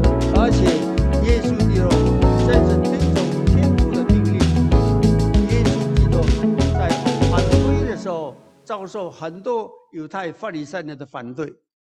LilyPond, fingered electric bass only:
\new Staff \with { instrumentName = "Fingered electric bass" } { \clef bass \time 4/4 \key fis \minor \tempo 4 = 96 b,,8 r16 b,,16 r8 cis,8 r8 a,,8 b,,8 a,,8 | e,8 r16 e,16 r8 fis,8 r8 gis,8 e,8 a,,8 | a,,8 r16 a,,16 r8 gis,,8 r8 e,,8 r8 g,,8 | fis,,8 r2. r8 | }